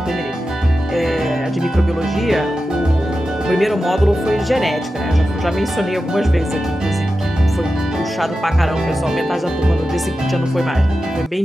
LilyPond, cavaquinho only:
\new Staff \with { instrumentName = "Cavaquinho" } { \time 4/4 \key d \mixolydian \tempo 4 = 107 <e' g' b' d''>8 r16 <g' b' d''>16 <e' g' b' d''>16 <g' b' d''>16 <e' g' b' d''>16 <g' b' d''>16 <e' b' c'' g''>16 <b' c'' g''>16 r16 <b' c'' g''>8 <b' c'' g''>16 <e' b' c'' g''>16 <b' c'' g''>16 | <d' c'' d'' fis''>8 r16 <c'' d'' fis''>16 <d' c'' d'' fis''>16 <c'' d'' fis''>16 <d' c'' d'' fis''>16 <c'' d'' fis''>16 <d' c'' d'' fis''>16 <c'' d'' fis''>16 r16 <c'' d'' fis''>8 <c'' d'' fis''>16 <d' c'' d'' fis''>16 <c'' d'' fis''>16 | <d' a' b' d''>8 r16 <a' b' d''>16 <d' a' b' d''>16 <a' b' d''>16 <d' a' b' d''>16 <a' b' d''>16 <d' c'' d'' fis''>16 <c'' d'' fis''>16 r16 <c'' d'' fis''>8 <c'' d'' fis''>16 <d' c'' d'' fis''>16 <c'' d'' fis''>16 | <e' g' b' d''>8 r16 <g' b' d''>16 <e' g' b' d''>16 <g' b' d''>16 <e' g' b' d''>16 <g' b' d''>16 <g' a' cis'' e''>16 <a' cis'' e''>16 r16 <a' cis'' e''>8 <a' cis'' e''>16 <g' a' cis'' e''>16 <a' cis'' e''>16 |
<d' g' c'' d''>8 r16 <g' c'' d''>16 <d' g' c'' d''>16 <g' c'' d''>16 <d' g' c'' d''>16 <g' c'' d''>16 <e' b' c'' g''>16 <b' c'' g''>16 r16 <b' c'' g''>8 <b' c'' g''>16 <e' b' c'' g''>16 <b' c'' g''>16 | }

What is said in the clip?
terminei. é, a de microbiologia, o, o primeiro módulo foi genética, né? Já, já mencionei algumas vezes aqui, inclusive, que foi puxado pra caramba, pessoal. Metade da turma no dia seguinte já não foi mais, né? Porque foi bem